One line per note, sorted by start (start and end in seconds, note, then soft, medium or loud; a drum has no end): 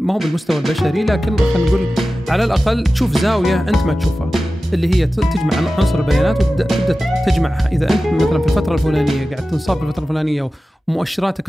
0.20 snare medium
0.49 snare medium
0.64 snare medium
0.78 0.86 F#4 medium
0.78 mid tom medium
0.95 1.38 G#4 medium
1.08 floor tom medium
1.23 floor tom medium
1.37 1.71 B1 medium
1.37 2.22 B2 medium
1.37 2.16 B3 medium
1.37 2.16 C#4 medium
1.37 2.16 F#4 medium
1.37 2.23 A#4 medium
1.37 2.16 C#5 medium
1.37 kick medium
1.37 crash medium
1.67 kick medium
1.67 closed hi-hat medium
1.83 1.94 A#1 medium
1.96 2.20 B1 medium
1.96 snare loud
1.96 closed hi-hat medium
2.26 2.50 B1 medium
2.26 3.41 B4 medium
2.26 closed hi-hat medium
2.41 closed hi-hat medium
2.56 2.79 C#2 medium
2.56 kick medium
2.56 closed hi-hat medium
2.85 3.08 B1 medium
2.85 kick medium
2.85 closed hi-hat medium
3.00 snare soft
3.00 closed hi-hat soft
3.15 3.37 D#2 medium
3.15 snare loud
3.15 closed hi-hat medium
3.30 snare soft
3.44 3.67 D#2 medium
3.44 3.64 B3 medium
3.44 3.64 C#4 medium
3.44 3.64 F#4 medium
3.44 3.64 B4 medium
3.44 closed hi-hat medium
3.73 4.08 E2 medium
3.73 4.59 E3 medium
3.73 4.52 C#4 medium
3.73 4.52 E4 medium
3.73 4.52 G#4 medium
3.73 4.52 B4 medium
3.73 kick loud
3.73 closed hi-hat medium
4.03 kick medium
4.03 closed hi-hat medium
4.19 4.30 D#2 medium
4.33 4.56 E2 medium
4.33 snare loud
4.33 closed hi-hat medium
4.63 4.85 E2 medium
4.63 closed hi-hat medium
4.92 5.15 B1 medium
4.92 kick medium
4.92 closed hi-hat medium
5.22 5.45 E3 medium
5.22 5.36 E4 medium
5.22 kick loud
5.22 closed hi-hat medium
5.36 5.51 G#4 medium
5.36 closed hi-hat soft
5.51 5.74 E2 medium
5.51 5.67 F#4 medium
5.51 5.66 E5 medium
5.51 snare loud
5.51 closed hi-hat medium
5.66 6.09 E4 medium
5.66 6.08 D#5 medium
5.66 snare soft
5.80 6.04 A#1 medium
5.80 6.01 C#4 medium
5.80 6.01 E4 medium
5.80 6.01 G#4 medium
5.80 6.01 B4 medium
5.80 kick medium
5.80 closed hi-hat medium
6.10 6.45 B1 loud
6.10 6.96 B2 medium
6.10 6.89 B3 medium
6.10 6.89 C#4 medium
6.10 6.89 F#4 medium
6.10 6.89 B4 medium
6.10 6.68 C#5 medium
6.10 kick loud
6.10 closed hi-hat medium
6.40 kick medium
6.40 closed hi-hat medium
6.56 6.67 A#1 medium
6.69 6.93 B1 medium
6.69 7.00 C#5 medium
6.69 snare loud
6.69 closed hi-hat loud
6.99 7.22 B1 medium
6.99 7.56 F#5 medium
6.99 closed hi-hat medium
7.16 closed hi-hat soft
7.30 7.64 C#2 medium
7.30 kick medium
7.30 closed hi-hat medium
7.60 kick medium
7.60 closed hi-hat medium
7.73 7.85 B1 medium
7.89 8.11 D#2 loud
7.89 8.04 F#4 medium
7.89 snare loud
7.89 closed hi-hat medium
8.04 8.18 G#4 medium
8.18 8.41 D#2 medium
8.18 8.38 B3 medium
8.18 8.38 C#4 medium
8.18 8.38 F#4 medium
8.18 8.85 A#4 medium
8.18 8.38 B4 medium
8.18 closed hi-hat medium
8.48 8.82 E2 medium
8.48 9.34 C#3 medium
8.48 9.27 B3 medium
8.48 9.27 C#4 medium
8.48 9.27 E4 medium
8.48 9.27 G#4 medium
8.48 kick loud
8.48 closed hi-hat medium
8.77 kick medium
8.77 closed hi-hat medium
8.86 8.93 G4 medium
8.93 9.27 D#2 medium
8.93 9.36 G#4 medium
9.07 snare loud
9.07 closed hi-hat medium
9.37 9.60 E2 medium
9.37 9.67 F#4 medium
9.37 closed hi-hat medium
9.52 closed hi-hat medium
9.66 9.90 B1 medium
9.66 10.52 B2 medium
9.66 10.38 B3 medium
9.66 10.38 D#4 medium
9.66 10.38 F#4 medium
9.66 9.73 A#4 medium
9.66 10.53 B4 medium
9.66 kick medium
9.66 closed hi-hat medium
9.73 10.41 B4 medium
9.81 9.95 F#4 medium
9.96 10.19 C#2 medium
9.96 10.11 D#4 medium
9.96 kick medium
9.96 closed hi-hat medium
10.12 10.82 B3 medium
10.26 10.48 B1 medium
10.26 snare medium
10.42 snare medium
10.55 10.78 A#1 medium
10.55 10.75 B3 medium
10.55 10.75 D#4 medium
10.55 10.75 F#4 medium
10.55 10.75 B4 medium
10.55 snare medium
10.70 snare medium